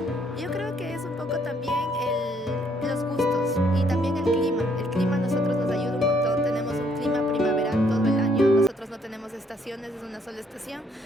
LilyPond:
\new Staff \with { instrumentName = "Nylon-string guitar" } { \time 6/8 \key b \minor \tempo 4. = 56 << { r2 b''4 | r4 b'8 r4 ais'8 | r2 d''4 | r4 fis'8 r4 g'8 | } \\ { b,8 d'8 b'8 d''4 d''8 | b,8 d'8 d'8 fis,8 e'8 e'8 | b,8 fis8 d'8 fis'4 d'8 | d8 d'8 d'8 a,8 cis'8 cis'8 | } >> }